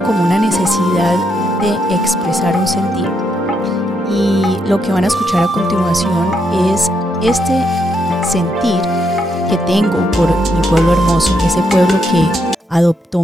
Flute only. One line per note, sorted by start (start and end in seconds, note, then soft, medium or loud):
0.04 0.50 A5 medium
0.54 0.65 A#5 medium
0.68 0.96 C6 medium
0.99 1.31 A#5 medium
1.30 1.61 A5 medium
1.61 2.26 A5 medium
2.25 3.19 G5 medium
5.09 5.65 D6 loud
5.65 5.74 D6 medium
5.73 6.07 C6 medium
6.05 6.39 A#5 medium
6.37 6.99 A5 medium
7.30 7.96 G5 loud
7.94 8.24 A5 medium
8.26 8.33 G5 medium
8.56 9.78 F5 medium
10.15 10.65 A5 loud
10.63 10.78 A#5 loud
10.77 11.41 C6 loud
11.39 11.70 A5 loud
11.71 12.37 A5 loud
12.35 12.55 G5 medium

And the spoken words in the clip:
como una necesidad de expresar un sentir. Y lo que van a escuchar a continuación es este sentir que tengo por mi pueblo hermoso, ese pueblo que adoptó